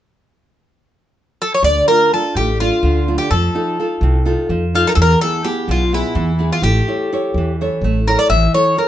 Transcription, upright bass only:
1.63 D2
2.35 A1
2.83 D2
3.31 F2
4.01 C2
4.49 F2
4.97 E2
5.68 B1
6.15 E2
6.62 A1
7.34 E2
7.82 A1
8.29 A1

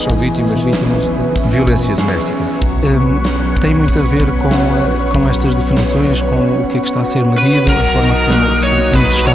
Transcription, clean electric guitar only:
Already playing: B3 D#4 G#4
0.10 E3
0.41 B3
0.73 C#4
1.05 B3
1.36 C#4
1.67 B3
1.99 G#4
2.31 C#4
2.62 F#3
2.93 B3
3.26 C#4
3.58 B3
3.89 C#4
4.20 B3
4.52 F#4
4.84 C#4
5.15 F#3
5.47 B3
5.78 C#4
6.09 B3
6.40 C#4
6.72 B3
7.04 F#4
7.35 C#4
7.66 F#3 F#4
7.99 D#4
8.30 A#3
8.62 D#4
9.25 F#4

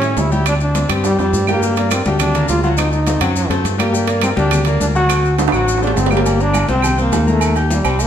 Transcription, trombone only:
Already playing: C#4
0.20 E4
0.34 E4
0.49 D4
0.63 D4
0.92 C4
1.06 G3
1.21 G3
1.50 A#3
1.92 C4
2.06 D4
2.20 D4
2.49 F4
2.64 F4
2.77 D#4
2.93 D#4
3.23 C4
3.36 F#3
3.80 A#3
4.24 C4
4.38 D4
4.81 D4
4.96 F#4
5.53 F#4
5.84 D4
5.97 C4
6.13 A#3
6.42 D4
6.71 C4
7.01 A#3
7.30 A3
7.74 G3
8.02 A#3

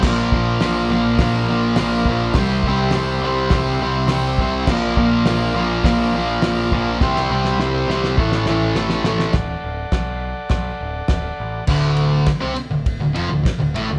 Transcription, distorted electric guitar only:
0.04 A#2 F3 A#3
0.34 A#2 F3 A#3
0.61 A#2 F3 A#3
0.90 A#2 F3 A#3
1.21 A#2 F3 A#3
1.49 A#2 F3 A#3
1.77 A#2 F3 A#3
2.08 A#2 F3 A#3
2.37 C3 G3 C4
2.67 C3 G3 C4
2.96 C3 G3 C4
3.24 C3 G3 C4
3.53 C3 G3 C4
3.82 C3 G3 C4
4.11 C3 G3 C4
4.40 C3 G3 C4
4.69 A#2 F3 A#3
4.97 A#2 F3 A#3
5.27 A#2 F3 A#3
5.55 A#2 F3 A#3
5.84 A#2 F3 A#3
6.14 A#2 F3 A#3
6.43 A#2 F3 A#3
6.72 A#2 F3 A#3
7.01 C3 G3 C4
7.31 C3 G3 C4
7.60 C3 G3 C4
7.88 C3 G3 C4
8.18 A2 E3 A3
8.47 A2 E3 A3
8.77 A2 E3 A3
9.05 A2 E3 A3
11.68 D2 D3
12.28 muted distorted electric guitar stroke
12.40 C3 C4
12.55 muted distorted electric guitar stroke
12.71 D2
13.01 D2
13.14 F2 F3
13.29 D2
13.44 muted distorted electric guitar stroke
13.59 D2
13.74 A2 A3
13.90 D2

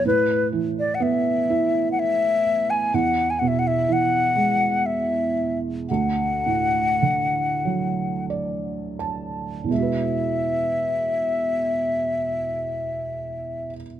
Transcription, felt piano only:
0.05 A2
0.52 E3
1.00 B3
1.50 E4
2.94 E2
3.41 B2
3.88 E3
4.36 G#3
5.91 D2
6.46 A2
7.02 D3
7.65 F#3
8.30 D5
8.99 A5
9.64 E2
9.68 B2 G#3
9.74 E4 F#4
9.82 B4

